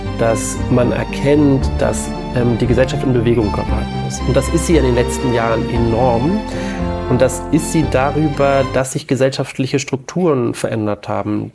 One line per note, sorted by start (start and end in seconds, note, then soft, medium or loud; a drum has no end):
0.00 1.63 G1 medium
0.00 3.64 D3 loud
0.00 1.57 G3 medium
0.00 1.58 G3 medium
0.00 3.51 D4 medium
0.05 0.21 G2 medium
0.05 0.53 G2 medium
0.05 0.13 G3 medium
0.05 0.21 A#3 medium
0.05 0.58 C4 loud
0.05 0.13 D4 medium
0.05 0.59 C5 loud
0.05 0.58 C6 loud
0.31 0.47 G2 medium
0.31 0.40 G3 medium
0.31 0.39 D4 medium
0.31 0.47 G4 medium
0.31 taiko low-mid medium
0.57 0.73 G2 loud
0.57 1.04 G2 medium
0.57 0.65 G3 medium
0.57 0.73 G3 loud
0.57 1.59 A#3 medium
0.57 0.65 D4 medium
0.57 1.62 A#4 medium
0.57 1.62 A#5 loud
0.57 taiko medium
0.83 0.99 G3 medium
0.83 0.92 G3 medium
0.83 0.99 D4 medium
0.83 0.92 D4 medium
1.09 1.56 G2 loud
1.09 1.25 G3 medium
1.09 1.18 G3 medium
1.09 1.17 D4 medium
1.09 1.25 D4 medium
1.35 1.51 G2 medium
1.35 1.44 G3 medium
1.35 1.51 A#3 medium
1.35 1.44 D4 medium
1.60 3.71 D1 medium
1.60 1.77 D2 loud
1.60 2.07 D2 medium
1.60 1.77 D3 loud
1.60 3.65 F3 loud
1.60 2.39 A3 loud
1.60 3.51 A3 medium
1.60 1.70 A3 medium
1.60 1.70 F4 medium
1.60 2.38 A4 medium
1.60 2.37 A5 loud
1.60 taiko loud
1.87 2.03 D3 medium
1.87 1.95 A3 medium
1.87 2.03 A3 medium
1.87 1.95 F4 medium
2.13 2.59 D2 medium
2.13 2.29 D2 medium
2.13 2.29 F3 medium
2.13 2.21 A3 medium
2.13 2.21 F4 medium
2.38 2.55 D2 medium
2.38 2.65 G3 loud
2.38 2.47 A3 medium
2.38 2.55 D4 medium
2.38 2.47 F4 medium
2.38 2.65 G4 medium
2.38 2.65 G5 loud
2.38 taiko low-mid medium
2.64 3.10 D2 medium
2.64 2.80 D2 loud
2.64 2.80 D3 loud
2.64 3.15 F3 medium
2.64 2.72 A3 medium
2.64 2.73 F4 medium
2.64 3.17 F4 medium
2.64 3.16 F5 loud
2.64 taiko medium
2.90 3.06 D3 medium
2.90 3.06 A3 medium
2.90 2.99 A3 medium
2.90 3.00 F4 medium
3.16 3.62 D2 loud
3.16 3.32 D3 medium
3.16 3.25 A3 medium
3.16 3.33 A3 medium
3.16 3.24 F4 medium
3.42 3.58 D2 medium
3.42 3.58 F3 medium
3.42 3.66 A3 loud
3.42 3.51 A3 medium
3.42 3.51 F4 medium
3.42 3.67 A4 loud
3.42 3.66 A5 loud
3.67 3.84 C2 loud
3.67 4.14 C2 loud
3.67 5.77 C2 medium
3.67 3.84 C3 loud
3.67 5.59 E3 loud
3.67 4.20 G3 loud
3.67 7.78 C4 loud
3.67 3.77 C4 loud
3.67 3.77 E4 medium
3.67 4.20 G4 medium
3.67 5.71 G4 loud
3.67 4.19 G5 loud
3.67 taiko loud
3.93 4.10 C3 medium
3.93 4.10 G3 medium
3.93 4.01 C4 medium
3.93 4.01 E4 medium
4.18 4.66 C2 loud
4.18 4.36 C2 medium
4.18 4.36 E3 medium
4.18 4.70 C4 loud
4.18 4.28 C4 medium
4.18 4.28 E4 medium
4.18 4.71 C5 loud
4.18 4.72 C6 loud
4.45 4.61 C2 medium
4.45 4.62 C4 medium
4.45 4.54 C4 medium
4.45 4.54 E4 medium
4.45 taiko low-mid medium
4.71 4.87 C2 loud
4.71 5.17 C2 medium
4.71 4.88 C3 loud
4.71 5.73 A#3 loud
4.71 4.79 C4 medium
4.71 4.79 E4 medium
4.71 5.75 A#4 loud
4.71 5.73 A#5 loud
4.71 taiko medium
4.98 5.13 C3 medium
4.98 5.13 G3 medium
4.98 5.06 C4 medium
4.98 5.06 E4 medium
5.23 5.69 C2 loud
5.23 5.39 C3 medium
5.23 5.40 G3 medium
5.23 5.31 C4 medium
5.23 5.31 E4 medium
5.49 5.65 C2 medium
5.49 5.65 E3 medium
5.49 5.57 C4 medium
5.49 5.57 E4 medium
5.75 7.84 F1 medium
5.75 5.91 F2 loud
5.75 6.21 F2 loud
5.75 5.91 F3 loud
5.75 7.79 F3 loud
5.75 6.53 A3 loud
5.75 7.79 A3 loud
5.75 5.84 C4 medium
5.75 7.78 F4 loud
5.75 5.84 F4 medium
5.75 6.53 A4 loud
5.75 6.53 A5 loud
5.75 taiko loud
6.01 6.17 F3 medium
6.01 6.09 C4 medium
6.01 6.17 C4 medium
6.01 6.09 F4 medium
6.26 6.42 F2 medium
6.26 6.73 F2 loud
6.26 6.42 A3 medium
6.26 6.35 C4 medium
6.26 6.35 F4 medium
6.52 6.68 F2 medium
6.52 6.78 G3 loud
6.52 6.62 C4 medium
6.52 6.69 F4 medium
6.52 6.62 F4 medium
6.52 6.78 G4 medium
6.52 6.79 G5 loud
6.52 taiko low-mid medium
6.78 6.94 F2 loud
6.78 7.25 F2 loud
6.78 7.31 F3 medium
6.78 6.94 F3 loud
6.78 6.88 C4 medium
6.78 7.30 F4 medium
6.78 6.89 F4 medium
6.78 7.30 F5 loud
6.78 taiko medium
7.04 7.20 F3 medium
7.04 7.21 C4 medium
7.04 7.14 C4 medium
7.04 7.14 F4 medium
7.31 7.76 F2 loud
7.31 7.46 F3 medium
7.31 7.46 C4 medium
7.31 7.40 C4 medium
7.31 7.40 F4 medium
7.56 7.72 F2 medium
7.56 7.80 A3 loud
7.56 7.72 A3 medium
7.56 7.64 C4 medium
7.56 7.64 F4 medium
7.56 7.81 A4 medium
7.56 7.81 A5 loud
7.81 8.82 G1 medium
7.81 7.98 G2 loud
7.81 8.28 G2 medium
7.81 8.82 D3 loud
7.81 7.97 G3 loud
7.81 8.33 G3 medium
7.81 8.82 G3 loud
7.81 7.91 G3 medium
7.81 8.82 D4 loud
7.81 7.92 D4 medium
7.81 8.82 G4 loud
7.81 8.34 G4 medium
7.81 8.34 G5 loud
7.81 taiko loud
8.08 8.24 G3 medium
8.08 8.17 G3 medium
8.08 8.24 D4 medium
8.08 8.17 D4 medium
8.33 8.49 G2 medium
8.33 8.80 G2 loud
8.33 8.43 G3 medium
8.33 8.49 A#3 medium
8.33 8.82 C4 loud
8.33 8.44 D4 medium
8.33 8.82 C5 loud
8.33 8.82 C6 loud
8.60 8.75 G2 medium
8.60 8.69 G3 medium
8.60 8.69 D4 medium
8.60 8.75 G4 medium
8.60 taiko low-mid medium